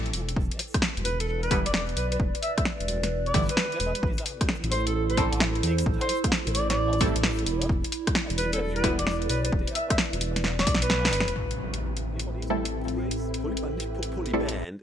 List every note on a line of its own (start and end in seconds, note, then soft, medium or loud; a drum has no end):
0.00 0.12 A1 loud
0.00 4.02 E4 medium
0.00 1.71 A4 medium
0.00 0.14 C5 medium
0.00 4.03 G5 medium
0.06 closed hi-hat soft
0.13 0.34 E1 medium
0.13 open hi-hat loud
0.29 4.03 B4 medium
0.29 closed hi-hat medium
0.36 0.50 E1 loud
0.36 kick loud
0.51 closed hi-hat soft
0.59 open hi-hat loud
0.74 kick loud
0.74 cross-stick medium
0.74 closed hi-hat medium
0.82 snare loud
0.89 5.36 D5 medium
0.97 1.63 E1 loud
0.97 closed hi-hat soft
1.05 1.17 B4 medium
1.05 open hi-hat loud
1.20 1.25 A4 medium
1.20 closed hi-hat medium
1.28 1.38 A4 medium
1.43 1.60 B4 medium
1.43 closed hi-hat soft
1.51 1.66 D3 medium
1.51 1.66 E3 medium
1.51 1.66 G3 medium
1.51 1.66 B3 medium
1.51 1.66 E4 medium
1.51 kick loud
1.51 cross-stick medium
1.51 open hi-hat loud
1.66 1.95 E1 loud
1.66 1.71 D5 medium
1.66 closed hi-hat medium
1.74 1.84 D5 medium
1.74 snare loud
1.89 closed hi-hat soft
1.97 2.18 B1 medium
1.97 2.06 B4 medium
1.97 open hi-hat loud
2.12 2.17 B4 medium
2.12 closed hi-hat medium
2.20 2.33 E1 loud
2.20 kick loud
2.35 closed hi-hat soft
2.43 2.52 E5 medium
2.43 open hi-hat loud
2.58 2.63 E5 medium
2.58 kick loud
2.58 cross-stick medium
2.58 closed hi-hat medium
2.65 snare loud
2.80 3.11 E1 loud
2.80 closed hi-hat soft
2.88 open hi-hat loud
3.03 snare medium
3.03 closed hi-hat medium
3.11 3.32 E1 medium
3.26 3.44 D5 medium
3.26 closed hi-hat soft
3.34 3.47 G1 loud
3.34 3.50 D3 loud
3.34 3.50 E3 medium
3.34 3.50 G3 medium
3.34 3.50 B3 medium
3.34 3.50 E4 loud
3.34 kick loud
3.34 cross-stick medium
3.34 open hi-hat loud
3.49 4.09 B4 medium
3.49 closed hi-hat medium
3.57 snare loud
3.72 closed hi-hat soft
3.80 3.93 E1 loud
3.80 open hi-hat medium
3.95 closed hi-hat medium
4.03 4.16 A1 loud
4.03 12.41 E4 medium
4.03 kick loud
4.11 8.15 A4 medium
4.18 closed hi-hat medium
4.26 open hi-hat loud
4.41 kick loud
4.41 cross-stick medium
4.41 closed hi-hat medium
4.49 snare loud
4.64 5.29 A1 loud
4.64 closed hi-hat medium
4.72 4.84 C5 medium
4.72 open hi-hat loud
4.87 4.92 A4 medium
4.87 closed hi-hat medium
4.93 5.04 A4 medium
4.93 7.47 C5 medium
5.10 5.27 C5 medium
5.10 closed hi-hat soft
5.17 5.33 G3 medium
5.17 5.33 A3 medium
5.17 5.33 C4 medium
5.17 5.33 E4 medium
5.17 5.33 A4 medium
5.17 kick loud
5.17 cross-stick medium
5.17 open hi-hat loud
5.33 5.62 A1 loud
5.33 closed hi-hat medium
5.40 snare loud
5.55 closed hi-hat soft
5.63 5.84 E2 medium
5.63 open hi-hat loud
5.78 closed hi-hat medium
5.86 5.99 A1 loud
5.86 kick loud
6.01 6.18 C5 medium
6.01 closed hi-hat medium
6.09 open hi-hat loud
6.24 kick loud
6.24 cross-stick medium
6.24 closed hi-hat medium
6.32 snare loud
6.47 7.13 A1 loud
6.47 closed hi-hat medium
6.55 6.67 D5 medium
6.55 open hi-hat loud
6.70 7.01 D5 medium
6.70 snare medium
6.70 closed hi-hat medium
6.93 closed hi-hat soft
7.01 7.16 G3 loud
7.01 7.16 A3 medium
7.01 7.16 C4 medium
7.01 7.16 E4 medium
7.01 7.16 A4 loud
7.01 kick loud
7.01 cross-stick medium
7.01 open hi-hat loud
7.16 7.45 A1 loud
7.16 closed hi-hat medium
7.23 snare loud
7.39 closed hi-hat soft
7.46 7.67 E1 medium
7.46 open hi-hat loud
7.62 closed hi-hat medium
7.69 7.82 E1 loud
7.69 12.26 D5 medium
7.69 kick loud
7.84 12.26 B4 medium
7.84 closed hi-hat medium
7.92 open hi-hat loud
8.07 kick loud
8.07 cross-stick medium
8.07 closed hi-hat medium
8.15 snare loud
8.30 8.96 E1 loud
8.30 closed hi-hat medium
8.38 8.50 B4 medium
8.38 open hi-hat loud
8.53 8.58 A4 medium
8.53 closed hi-hat medium
8.61 8.71 A4 medium
8.76 8.93 B4 medium
8.76 closed hi-hat soft
8.84 8.99 D3 medium
8.84 8.99 E3 medium
8.84 8.99 G3 medium
8.84 8.99 B3 medium
8.84 8.99 E4 medium
8.84 kick loud
8.84 cross-stick medium
8.84 open hi-hat loud
8.99 9.28 E1 loud
8.99 9.04 D5 medium
8.99 closed hi-hat medium
9.07 9.16 D5 medium
9.07 snare loud
9.22 closed hi-hat soft
9.29 9.50 B1 loud
9.29 9.39 B4 medium
9.29 open hi-hat loud
9.44 9.50 B4 medium
9.44 closed hi-hat medium
9.52 9.66 E1 loud
9.52 kick loud
9.67 closed hi-hat medium
9.75 9.85 E5 medium
9.75 open hi-hat loud
9.90 9.95 E5 medium
9.90 kick loud
9.90 cross-stick medium
9.90 closed hi-hat medium
9.98 snare loud
10.13 10.66 E1 loud
10.13 closed hi-hat medium
10.21 open hi-hat loud
10.36 snare medium
10.36 closed hi-hat medium
10.44 snare medium
10.59 10.76 D5 medium
10.59 snare medium
10.59 closed hi-hat soft
10.67 11.11 B1 loud
10.67 kick loud
10.67 open hi-hat loud
10.75 snare medium
10.82 11.36 B4 loud
10.82 closed hi-hat medium
10.90 snare medium
11.05 snare loud
11.05 closed hi-hat soft
11.13 11.26 G1 medium
11.13 open hi-hat loud
11.20 snare loud
11.28 11.35 E1 loud
11.28 closed hi-hat medium
11.36 14.64 A1 medium
11.36 14.64 C4 medium
11.36 14.64 E4 medium
11.36 14.64 G4 medium
11.36 14.64 B4 medium
11.36 impact medium
11.51 14.64 A4 medium
11.51 closed hi-hat soft
11.58 14.64 E5 medium
11.74 closed hi-hat medium
11.97 closed hi-hat soft
12.19 closed hi-hat medium
12.42 closed hi-hat soft
12.50 12.66 G3 medium
12.50 12.66 A3 medium
12.50 12.66 C4 medium
12.50 12.66 E4 medium
12.50 12.66 A4 medium
12.65 closed hi-hat medium
12.88 closed hi-hat soft
13.11 closed hi-hat medium
13.34 closed hi-hat soft
13.57 closed hi-hat medium
13.80 closed hi-hat soft
14.03 closed hi-hat medium
14.26 closed hi-hat soft
14.33 14.49 G3 medium
14.33 14.49 A3 medium
14.33 14.49 C4 medium
14.33 14.49 E4 medium
14.33 14.49 A4 loud
14.49 closed hi-hat medium